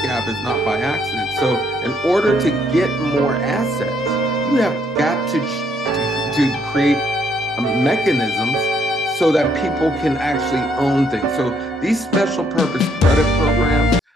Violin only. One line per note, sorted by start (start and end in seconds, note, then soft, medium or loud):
0.00 0.51 A5 medium
0.50 1.86 G5 medium
1.84 2.30 D5 medium
2.29 2.73 D#5 medium
2.73 3.20 D5 medium
3.19 4.97 C5 medium
4.97 5.44 C5 medium
5.42 5.89 D5 medium
5.87 6.31 A5 medium
6.32 6.55 A5 medium
6.54 7.65 G5 medium
7.65 9.46 G5 loud
9.45 12.13 F#5 medium
12.59 13.00 D5 medium
13.03 13.48 D5 medium
13.47 13.99 F5 medium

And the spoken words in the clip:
gap is not by accident. So in order to get more assets you have got to to, to create um, mechanisms so that people can actually own things so these special purpose credit programs